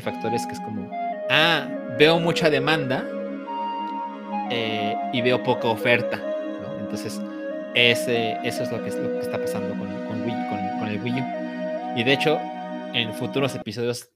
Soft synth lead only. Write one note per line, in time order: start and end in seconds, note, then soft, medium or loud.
0.06 0.66 G#5 loud
0.91 1.14 F5 loud
1.12 1.78 D#5 loud
1.76 2.20 C#5 loud
2.19 2.42 B4 medium
2.40 2.63 A#4 medium
2.61 2.84 B4 loud
2.82 3.25 C#5 loud
3.46 4.06 A#5 loud
4.32 4.47 G#5 loud
4.46 4.54 F#5 medium
4.53 5.18 F5 loud
5.17 5.61 D#5 loud
5.59 5.80 C#5 medium
5.80 6.03 B4 medium
6.02 6.25 C#5 loud
6.23 6.66 D#5 medium
7.30 7.52 C#5 medium
7.51 8.16 D#5 loud
8.15 8.59 F5 loud
8.57 8.80 D#5 loud
8.79 10.06 B4 loud
10.27 10.87 F#5 loud
11.13 11.35 F5 loud
11.34 11.78 D#5 loud
11.76 13.25 F#5 loud